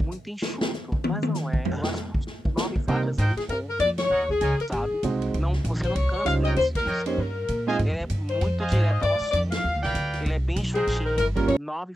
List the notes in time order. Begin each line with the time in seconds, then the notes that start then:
0.00 kick
0.11 hi-hat pedal
0.42 snare
0.61 snare
0.74 snare, hi-hat pedal
0.92 kick
1.04 high tom
1.23 high tom
1.35 snare, hi-hat pedal
1.53 kick
1.65 floor tom
1.83 snare
1.96 snare, hi-hat pedal
2.14 kick
2.27 snare
2.45 kick
2.57 snare, hi-hat pedal
2.76 kick
2.87 C3 G3 A#3 C4 D#4 A#4 C5 D#5 G5, ride
3.18 G#2 A#4 C5 D#5 G5, kick, hi-hat pedal, ride
3.28 snare
3.36 G#4, muted upright bass stroke, snare, ride
3.49 G2 A#4, kick, ride
3.70 A#4
3.79 F2 D5, kick, hi-hat pedal, ride
3.98 C#5, snare, ride
4.10 D#2 A#4 C#5 D#5 F#5
4.29 G#4, kick
4.40 C#2 A#4 C#5 D#5 G#5, kick, hi-hat pedal, ride
4.60 A#4, ride
4.72 G#1 G#4, kick, ride
4.91 muted upright bass stroke
5.03 C2 G#3 C4 D#4 F#4 C5, kick, hi-hat pedal, ride
5.22 ride
5.34 C#2, kick, ride
5.53 snare
5.64 A#1, kick, hi-hat pedal, ride
5.83 C5, kick, ride
5.95 C2 C#5, kick, ride
6.13 C#5, muted upright bass stroke
6.24 C#2 G3 C#4 D#4 F4 C5 F5, kick, hi-hat pedal, ride
6.44 A#4 C#5 D#5 G5, ride
6.56 D#2 C5, kick, ride
6.75 A#4, kick, crash
6.86 F2 A#4 C#5 D#5 G5, hi-hat pedal
7.06 A#3 C#4 D#4 G4 C5 C#5, ride
7.18 G2 A#4, kick
7.48 A#2, kick, hi-hat pedal, ride
7.67 G#3 C4 D#4 F4 C5 D#5 F5 G#5
7.79 G#2, kick, ride
7.90 F2
8.00 D#2
8.10 G2, kick, hi-hat pedal, ride
8.29 C5, ride
8.41 F2, kick, ride
8.59 C5 D#5 F5 G#5
8.72 G#2 C5, kick, hi-hat pedal, ride
8.91 D#5
9.03 G2 D5, kick, ride
9.20 muted upright bass stroke
9.32 F2 D5, kick, hi-hat pedal, ride
9.51 F5, snare, ride
9.64 D#2
9.74 D2
9.82 B1 B4 D5 F5 G5, snare
9.94 D2, kick, hi-hat pedal, ride
10.13 snare, ride
10.26 C2, kick, ride
10.56 B1, kick, hi-hat pedal, ride
10.74 G#4 A#4 C5 D#5 G5, ride
10.87 A#1, kick, ride
11.06 A#4
11.18 G1 A#4, kick, hi-hat pedal, ride
11.36 G3 A#3 C#4 F4 A#4, kick, ride
11.48 G2 F3 A#3 C#4 C#5, kick, snare, ride